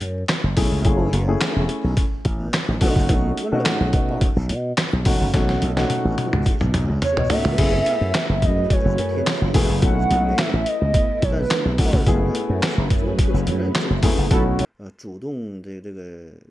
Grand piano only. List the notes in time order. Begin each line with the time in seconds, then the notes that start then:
0.56 A3 C#4 E4 G#4
0.85 A3 C#4 E4 G#4
1.28 A3 C#4 E4 G#4
2.81 A3 C#4 D4 F#4
2.88 D#4
3.52 A3 C#4 D#4 F#4
5.06 A3 C#4 D#4 F#4
5.33 A3 C#4 D#4 F#4
5.76 A3 C#4 D#4 F#4
7.30 A3 C#4 D#4 F#4
7.58 A3 B3 E4 G#4
9.54 A3 B3 E4 G#4
9.82 A3 C#4 E4 F#4
11.79 A3 C#4 E4 F#4
12.07 G#3 B3 E4 G#4
12.13 A3
14.03 A3 B3 E4 G#4
14.30 A3 C#4 E4 F#4